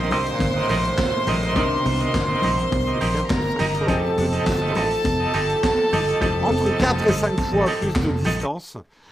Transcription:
Already playing: fingered electric bass A#1, grand piano C3 C4 D4 D#4 A#4, french horn section C3 D#3 G3 A#3, string section C5 C6, clean electric guitar D#5
0.00 clean electric guitar G4 A#4
0.11 fingered electric bass C2, clean electric guitar G4 A#4 D#5, open hi-hat, muted conga, low conga
0.26 muted clean electric guitar stroke, closed hi-hat
0.39 fingered electric bass G1, muted clean electric guitar stroke, kick, closed hi-hat, high conga
0.56 clean electric guitar G4 A#4 D#5
0.69 fingered electric bass A#1, clean electric guitar G4 A#4 D#5, open hi-hat, muted conga
0.85 muted clean electric guitar stroke, closed hi-hat
0.98 muted clean electric guitar stroke, kick, snare, clap, closed hi-hat, high conga
1.14 muted clean electric guitar stroke
1.27 fingered electric bass A#1, clean electric guitar G4 A#4 D#5, open hi-hat, muted conga, low conga
1.43 clean electric guitar G4 A#4 D#5, closed hi-hat
1.54 fingered electric bass C2, grand piano C3 C4 D4 D#4 A#4, clean electric guitar G4 A#4 D#5, kick, closed hi-hat, muted conga
1.72 muted clean electric guitar stroke
1.85 fingered electric bass C2, muted clean electric guitar stroke, open hi-hat, high conga
2.00 clean electric guitar G4 A#4 D#5, closed hi-hat
2.14 fingered electric bass G1, muted clean electric guitar stroke, kick, snare, clap, closed hi-hat
2.29 clean electric guitar G4 A#4 D#5
2.42 fingered electric bass A#1, clean electric guitar G4 A#4 D#5, open hi-hat, muted conga, low conga
2.58 muted clean electric guitar stroke, closed hi-hat
2.72 fingered electric bass C2, muted clean electric guitar stroke, kick, closed hi-hat, muted conga, high conga
2.87 clean electric guitar G4 A#4 D#5
3.01 fingered electric bass A#1, clean electric guitar G4 A#4 D#5, open hi-hat
3.16 muted clean electric guitar stroke, closed hi-hat
3.30 fingered electric bass G1, string section A#4 A#5, muted clean electric guitar stroke, kick, snare, clap, closed hi-hat, muted conga, high conga
3.45 muted clean electric guitar stroke
3.59 fingered electric bass G1, clean electric guitar G4 A#4 D#5, open hi-hat, muted conga, low conga
3.75 clean electric guitar G4 A#4 D#5, closed hi-hat
3.87 fingered electric bass F1, grand piano F3 C4 D#4 G4 G#4, french horn section F3 D#4 G4 A4, clean electric guitar G4 A4 D#5, string section A4 A5, kick, closed hi-hat
3.97 grand piano A4
4.04 muted clean electric guitar stroke
4.18 fingered electric bass F1, muted clean electric guitar stroke, open hi-hat, muted conga, high conga
4.32 clean electric guitar G4 A4 D#5, closed hi-hat
4.46 fingered electric bass G1, muted clean electric guitar stroke, kick, snare, clap, closed hi-hat, muted conga
4.62 clean electric guitar G4 A4 D#5
4.75 fingered electric bass A1, clean electric guitar G4 A4 D#5, open hi-hat, muted conga, low conga
4.91 muted clean electric guitar stroke, closed hi-hat
5.04 fingered electric bass F1, muted clean electric guitar stroke, kick, closed hi-hat, muted conga, high conga
5.20 clean electric guitar G4 A4 D#5
5.33 fingered electric bass G1, clean electric guitar G4 A4 D#5, open hi-hat
5.49 muted clean electric guitar stroke, closed hi-hat
5.63 muted clean electric guitar stroke, kick, snare, clap, closed hi-hat, muted conga, high conga
5.79 muted clean electric guitar stroke
5.93 fingered electric bass G1, clean electric guitar G4 A4 D#5, open hi-hat, muted conga, low conga
6.08 clean electric guitar G4 A4 D#5, closed hi-hat
6.20 fingered electric bass F1, grand piano F3 C4 D#4 G4 A4, clean electric guitar G4 A4 D#5, kick, closed hi-hat, low conga
6.36 muted clean electric guitar stroke
6.50 fingered electric bass F1, muted clean electric guitar stroke, open hi-hat, muted conga, high conga
6.66 clean electric guitar G4 A4 D#5, closed hi-hat
6.79 fingered electric bass F1, muted clean electric guitar stroke, kick, snare, clap, closed hi-hat
6.95 clean electric guitar G4 A4 D#5
7.08 fingered electric bass G1, clean electric guitar G4 A4 D#5, open hi-hat, low conga
7.24 muted clean electric guitar stroke, closed hi-hat
7.37 muted clean electric guitar stroke, kick, closed hi-hat, high conga
7.53 fingered electric bass A1, clean electric guitar G4 A4 D#5
7.66 clean electric guitar G4 A4 D#5, open hi-hat
7.82 fingered electric bass G1, muted clean electric guitar stroke, closed hi-hat
7.95 fingered electric bass F1, muted clean electric guitar stroke, kick, snare, clap, closed hi-hat, muted conga, high conga
8.12 muted clean electric guitar stroke
8.24 fingered electric bass A#1, clean electric guitar G4 A4 D#5, open hi-hat, muted conga, low conga
8.40 clean electric guitar G4 A4 D#5, closed hi-hat

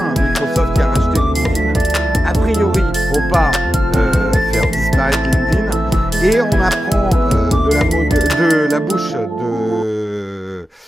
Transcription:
Already playing: grand piano E3 G#3 B3, analog synth pad B4 E5 G#5, flute G#6
0.16 808-style bass E1, grand piano E4, flute G#6, kick, closed hi-hat
0.36 grand piano E5, clap, closed hi-hat
0.56 808-style bass E1, grand piano E4, flute E6, kick, closed hi-hat
0.76 808-style bass G#1, grand piano B3, flute E6, kick, closed hi-hat
0.95 808-style bass E2, grand piano G#3, kick, closed hi-hat
1.15 808-style bass D2, grand piano D3, analog synth pad D5 A5, flute D6, kick, closed hi-hat
1.35 grand piano F3, flute C7, open hi-hat
1.45 808-style bass D2, kick, cross-stick
1.55 grand piano A3, flute B6, closed hi-hat
1.75 808-style bass D2, grand piano D4, flute A6, kick, closed hi-hat
1.80 closed hi-hat
1.85 closed hi-hat
1.90 closed hi-hat
1.95 grand piano E4, clap, closed hi-hat
2.05 808-style bass C2
2.15 808-style bass D2, grand piano D4, kick, closed hi-hat
2.35 808-style bass D2, grand piano A3, kick, closed hi-hat
2.54 808-style bass F2, grand piano F3, flute E6, closed hi-hat
2.74 808-style bass F1, grand piano F3, analog synth pad F4 C5 A5, flute F6, kick, closed hi-hat
2.94 grand piano A3, flute A6, open hi-hat
3.14 808-style bass A1, grand piano C4, flute G#6, closed hi-hat
3.24 808-style bass F1
3.34 808-style bass F1, grand piano F4, flute A6, kick, closed hi-hat
3.54 grand piano F5, clap, closed hi-hat
3.64 808-style bass F2
3.74 808-style bass F1, grand piano F4, flute F6, kick, closed hi-hat
3.94 808-style bass F1, grand piano C4, flute F6, kick, closed hi-hat
4.13 808-style bass A1, grand piano A3, kick, closed hi-hat
4.33 808-style bass A1, grand piano A2, analog synth pad E5, flute A6, kick, closed hi-hat
4.53 808-style bass G#1, grand piano E3, flute C7, open hi-hat
4.63 808-style bass A1, kick, cross-stick
4.72 grand piano A3, flute B6, closed hi-hat
4.92 808-style bass A1, grand piano C4, flute A6, kick, closed hi-hat
5.13 grand piano E4, clap, closed hi-hat
5.33 808-style bass A1, grand piano C4, kick, closed hi-hat
5.52 808-style bass A1, grand piano A3, kick, closed hi-hat
5.72 grand piano E3, flute E6, closed hi-hat
5.82 808-style bass B1
5.92 808-style bass E1, grand piano E3, analog synth pad B4 G#5, flute E6, kick, closed hi-hat
6.12 grand piano G#3, flute A6, open hi-hat
6.32 grand piano B3, flute G#6, closed hi-hat
6.52 808-style bass E1, grand piano E4, flute G#6, kick, closed hi-hat
6.72 grand piano E5, clap, closed hi-hat
6.91 808-style bass E1, grand piano E4, flute E6, kick, closed hi-hat
7.11 808-style bass G#1, grand piano B3, flute E6, kick, closed hi-hat
7.31 808-style bass E2, grand piano G#3, kick, closed hi-hat
7.51 808-style bass D2, grand piano D3, analog synth pad D5 A5, flute D6, kick, closed hi-hat
7.71 grand piano F3, flute C7, open hi-hat
7.81 808-style bass D2, kick, cross-stick
7.91 grand piano A3, flute B6, closed hi-hat
8.11 808-style bass D2, grand piano D4, flute A6, kick, closed hi-hat
8.16 closed hi-hat
8.21 closed hi-hat
8.26 closed hi-hat
8.31 grand piano E4, clap, closed hi-hat
8.50 grand piano D4, closed hi-hat
8.70 grand piano A3, closed hi-hat
8.90 grand piano F3, flute E6, closed hi-hat
9.10 grand piano F3, analog synth pad C4 A4 F5, flute F5
9.30 grand piano A3, flute A5
9.50 grand piano C4, flute G#5
9.70 grand piano F4, flute A5

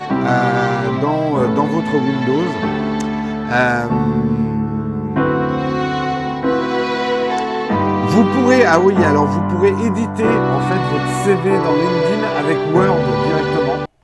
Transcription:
Already playing: grand piano A3 D4 F4 F#4 A4
0.09 grand piano C2 C3 G3 C4 E4 G4, string section C4 E4 G4
0.96 string section E4
1.35 grand piano A1 A2 B3 C#4 G4 G#4, string section C#4 E4 A4
1.43 grand piano A4
2.62 grand piano D2 D3 A3 G4 A4
3.89 grand piano D2 D3 A3 F#4 A4
5.16 grand piano D2 D3 C4 E4 F#4 B4, string section A3 C4 F#4
6.43 grand piano C4 E4 F4 B4, string section E4 F#4 B4
6.50 grand piano F#4
7.29 string section A4
7.69 grand piano G1 G2 D#4 F4 G4 B5, string section A#3 B3 G4
8.95 grand piano G1 G2 D4 F4 G4 A4
9.03 grand piano B5
10.22 grand piano C2 C3 D4 E4 F#4 B4, string section B3 D4 F#4
11.48 grand piano D4 E4 F#4 A4, string section D4 E4 B4
12.35 string section G4
12.74 grand piano D2 D3 B3 D4 G4 B4, string section D4 G4 B4

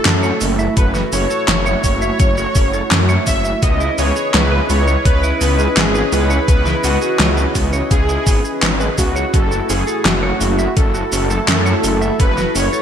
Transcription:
Already playing: analog synth pad A3 E4 F#4, supersaw synth A4
0.05 detuned saw bass F#2, clean electric guitar C#4, snare, clap, closed hi-hat, shaker
0.23 clean electric guitar C#5, shaker
0.41 detuned saw bass F#1, clean electric guitar C#4, open hi-hat, shaker
0.59 clean electric guitar E5, shaker
0.77 detuned saw bass F#1, clean electric guitar C#4, supersaw synth B4, kick, closed hi-hat, shaker
0.95 clean electric guitar F#4, snare, shaker
1.13 detuned saw bass F#1, clean electric guitar C#4, supersaw synth C#5, open hi-hat, shaker
1.30 clean electric guitar A4, shaker
1.48 detuned saw bass F#1, clean electric guitar C#4, snare, clap, closed hi-hat, shaker
1.66 clean electric guitar C#5, shaker
1.84 detuned saw bass F#1, clean electric guitar C#4, supersaw synth C#5, kick, open hi-hat, shaker
2.02 clean electric guitar E5, shaker
2.20 detuned saw bass F#1, clean electric guitar C#4, kick, closed hi-hat, shaker
2.38 clean electric guitar F#4, shaker
2.55 detuned saw bass F#1, clean electric guitar C#4, kick, open hi-hat, shaker
2.73 clean electric guitar A4, shaker
2.91 detuned saw bass F#2, clean electric guitar C#4, snare, clap, closed hi-hat, shaker
3.09 clean electric guitar C#5, shaker
3.27 detuned saw bass F#1, clean electric guitar C#4, supersaw synth E5, kick, open hi-hat, shaker
3.44 clean electric guitar E5, shaker
3.62 detuned saw bass C#2, clean electric guitar B3, analog synth pad C#4 E4 G#4 B4 D#5, supersaw synth D#5, kick, closed hi-hat, shaker
3.80 clean electric guitar E4, shaker
3.98 detuned saw bass C#2, clean electric guitar B3, supersaw synth C#5, open hi-hat, shaker
4.16 clean electric guitar G#4, shaker
4.34 detuned saw bass C#2, clean electric guitar B3, supersaw synth B4, snare, clap, closed hi-hat, shaker
4.52 clean electric guitar B4
4.70 detuned saw bass C#2, clean electric guitar B3, supersaw synth C#5, open hi-hat, shaker
4.88 clean electric guitar C#5, shaker
5.05 detuned saw bass C#2, clean electric guitar B3, supersaw synth B4, kick, closed hi-hat, shaker
5.23 clean electric guitar E4, shaker
5.41 detuned saw bass C#2, clean electric guitar B3, supersaw synth B4, open hi-hat, shaker
5.59 clean electric guitar G#4, shaker
5.77 detuned saw bass G#1, clean electric guitar B3, supersaw synth G#4, snare, clap, closed hi-hat, shaker
5.95 clean electric guitar B4, shaker
6.12 detuned saw bass C#2, clean electric guitar B3, supersaw synth B4, open hi-hat, shaker
6.30 clean electric guitar C#5, shaker
6.48 detuned saw bass C#2, clean electric guitar B3, supersaw synth B4, kick, closed hi-hat, shaker
6.66 clean electric guitar E4, snare, shaker
6.84 detuned saw bass C#2, clean electric guitar B3, supersaw synth F#4, open hi-hat, shaker
7.02 clean electric guitar G#4, shaker
7.19 detuned saw bass C#2, clean electric guitar B3, snare, clap, closed hi-hat, shaker
7.37 clean electric guitar B4, shaker
7.55 detuned saw bass C#2, clean electric guitar B3, kick, open hi-hat, shaker
7.73 clean electric guitar C#5, shaker
7.91 detuned saw bass C#2, clean electric guitar B3, supersaw synth G#4, kick, closed hi-hat, shaker
8.09 clean electric guitar E4, shaker
8.27 detuned saw bass G#1, clean electric guitar B3, kick, open hi-hat, shaker
8.44 clean electric guitar G#4, shaker
8.62 detuned saw bass G#1, clean electric guitar B3, snare, clap, closed hi-hat, shaker
8.80 clean electric guitar B4, shaker
8.98 detuned saw bass C#2, clean electric guitar B3, supersaw synth F#4, kick, open hi-hat, shaker
9.16 clean electric guitar C#5, shaker
9.34 detuned saw bass F#1, analog synth pad A3 E4 F#4, clean electric guitar C#4, supersaw synth A4, kick, closed hi-hat, shaker
9.51 clean electric guitar F#4, shaker
9.69 detuned saw bass F#1, clean electric guitar C#4, supersaw synth G#4, open hi-hat, shaker
9.87 clean electric guitar A4, shaker
10.05 detuned saw bass F#1, clean electric guitar C#4, supersaw synth F#4, snare, clap, closed hi-hat, shaker
10.23 clean electric guitar C#5
10.41 detuned saw bass F#1, clean electric guitar C#4, open hi-hat, shaker
10.59 clean electric guitar E5, shaker
10.77 detuned saw bass F#1, clean electric guitar C#4, supersaw synth A4, kick, closed hi-hat, shaker
10.94 clean electric guitar F#4, shaker
11.12 detuned saw bass F#1, clean electric guitar C#4, open hi-hat, shaker
11.30 clean electric guitar A4, shaker
11.48 detuned saw bass F#2, clean electric guitar C#4, snare, clap, closed hi-hat, shaker
11.66 clean electric guitar C#5, shaker
11.84 detuned saw bass F#1, clean electric guitar C#4, open hi-hat, shaker
12.01 clean electric guitar E5, shaker
12.19 detuned saw bass F#1, clean electric guitar C#4, supersaw synth B4, kick, closed hi-hat, shaker
12.37 clean electric guitar F#4, snare, shaker
12.55 detuned saw bass F#1, clean electric guitar C#4, supersaw synth C#5, open hi-hat, shaker
12.73 clean electric guitar A4, shaker

